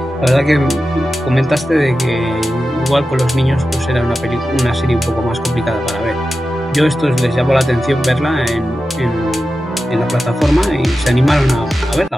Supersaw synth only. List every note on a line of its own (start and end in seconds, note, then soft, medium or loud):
0.00 5.20 E3 medium
0.06 9.51 E2 medium
0.06 1.77 F#4 medium
0.06 1.77 D5 medium
1.78 3.49 A4 medium
1.78 3.49 C5 medium
3.51 5.22 G4 medium
3.51 5.22 D5 medium
5.24 8.66 E3 medium
5.24 6.95 G4 medium
5.24 6.95 B4 medium
6.96 8.67 F#4 medium
6.96 8.67 D5 medium
8.69 9.54 E3 medium
8.69 9.54 A4 medium
8.69 9.54 C5 medium
9.55 10.41 B2 medium
9.55 10.41 F#3 medium
9.55 10.41 D#4 medium
9.55 10.41 B4 medium
10.42 12.08 E2 medium
10.42 12.08 E3 medium
10.42 12.08 D4 medium
10.42 12.08 G4 medium